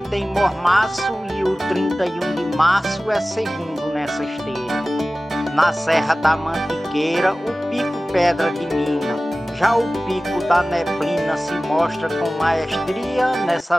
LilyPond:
<<
  \new Staff \with { instrumentName = "Steel-string acoustic guitar" } { \time 4/4 \key g \major \tempo 4 = 194 r1 | r1 | r1 | r1 |
r1 | r1 | r2 b'8 d'8 g'8 b'8 | a'8 c''8 d''8 e''8 fis''8 e''8 d''8 c''8 |
b'8 c''8 d''8 ees''8 d''8 g'8 b'8 d''8 | c''4. g'8 fis'8 g'8 a'8 bes'8 | b'4 e''8 cis''8 d''8 g'8 b'8 d''8 | }
  \new Staff \with { instrumentName = "Mandolin" } { \time 4/4 \key g \major r4 <c' e' c'' g''>8 r4. <c' e' c'' g''>8 r8 | r4 <a fis' d'' fis''>8 r4. <a fis' d'' fis''>8 r8 | r4 <c' e' c'' g''>8 r4. <c' e' c'' g''>8 r8 | r4 <a fis' d'' fis''>8 r4. <a fis' d'' fis''>8 r8 |
r4 <a fis' d'' fis''>8 r4. <a fis' d'' fis''>8 r8 | r4 <b g' d'' g''>8 r4. <b g' d'' g''>8 r8 | r4 <b g' d'' g''>8 r4. <b g' d'' g''>8 r8 | r4 <a fis' d'' fis''>8 r4. <a fis' d'' fis''>8 r8 |
r4 <b g' d'' g''>8 r4. <b g' d'' g''>8 r8 | r4 <a fis' d'' fis''>8 r4. <a fis' d'' fis''>8 r8 | r4 <b g' d'' g''>8 r4. <b g' d'' g''>8 r8 | }
  \new Staff \with { instrumentName = "Resonator guitar played with a steel bar" } { \time 4/4 \key g \major r1 | r1 | r1 | r1 |
r1 | r1 | d'1 | fis'1 |
g'1 | a'2.~ a'8 r8 | g'1 | }
  \new Staff \with { instrumentName = "Five-string banjo" } { \time 4/4 \key g \major << { b'4. r8 a'8 g'8 g'4 | a'8 b'8 a'8 a'8 b'8 a'8 d''8 b'8 | c''4 d''8 r8 e''4 c''4 | d''4 e''4 d''8 b'4 a'8~ |
a'4 r8 fis''8 d''4 a'4 | r4. b'8 g'4 b'4 | r1 | r1 |
r1 | r1 | r1 | } \\ { c'8 e'8 g8 c'4. r8 g8 | r1 | r8 e'4 e'4 g4 e'8 | r4. d'4. d'4 |
a8 d'8 a4. a4 d'8 | g4 b4. g4 g8 | b8 g8 b8 g'8 g8 d'8 g8 d'8 | a8 d'8 d'8 d'8 a8 d'8 d'8 d'8 |
g8 g'8 b8 d'8 g8 d'8 g'8 b8 | a8 d'8 d'8 a8 d'8 d'8 d'8 d'8 | b4 b8 g'8 g8 d'8 g8 d'8 | } >> }
  \new Staff \with { instrumentName = "Steel-string acoustic guitar" } { \time 4/4 \key g \major << { r4 <e g c' e'>8 <c' e'>8 r2 | r4 <d a d' fis'>8 <d' fis'>8 r4 <d a d' fis'>8 <d' fis'>8 | r4 <e g c' e'>8 <c' e'>8 r4 <e g c' e'>8 <c' e'>8 | r4 <d a d' fis'>4 r4 <d a d' fis'>8 <d' fis'>8 |
r4 <d a d' fis'>4 r4 <d a d' fis'>8 <d' fis'>8 | r4 <d g b g'>4 r4 <d g b g'>4 | r4 <d g b g'>4 r4 <d g b g'>8 <b g'>8 | r4 <d a d' fis'>8 <d' fis'>8 r4 <d a d' fis'>8 <d' fis'>8 |
r4 <d g b g'>8 <b g'>8 r4 <d g b g'>4 | r4 <d a d' fis'>8 <d' fis'>8 r4 <d a d' fis'>4 | r4 <d g b g'>8 <b g'>8 r4 <d g b g'>4 | } \\ { c2 b,4 c4 | d2 a,2 | c2 g,2 | d2 a,2 |
d2 a,2 | g,2 d2 | g,2 d2 | d2 a,2 |
g,2 d2 | d2 a,2 | g,2 d2 | } >> }
  \new Staff \with { instrumentName = "Upright bass" } { \clef bass \time 4/4 \key g \major c,2 g,,2 | d,4 fis,4 e,4 d,4 | c,2 g,2 | d,2 a,,2 |
d,2 a,,2 | g,,2 d,2 | g,,2 b,,4 c,4 | d,2 b,,4 a,,4 |
g,,2 d,2 | d,2 a,,2 | g,,2 d,2 | }
>>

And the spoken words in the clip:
tem mormaço, e o 31 de março é segundo nessa esteira na Serra da Mantiqueira, o pico Pedra de Mina. Já o pico da neblina se mostra com maestria nessa